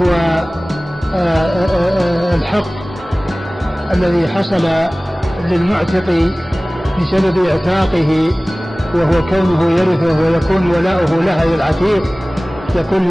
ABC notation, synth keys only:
X:1
M:4/4
L:1/16
Q:1/4=93
K:D
V:1 name="Synth keys"
[F,DEc]4- [F,DEc] z3 [F,DEe]2 [F,DEc]4 [G,B,FA]2- | [G,B,FA]4 z4 [G,B,FA]2 [G,B,FA]4 z2 | [G,EFc]4- [G,EFc] z3 [G,EFc]2 [G,EFc]4 z2 | [B,GAd]4- [B,GAd] z3 [B,GAd]2 [B,GAd]4 z2 |
[C,EFc]4- [C,EFc] z3 [CEFB]2 [C,EFc]4 [B,GAc]2 |]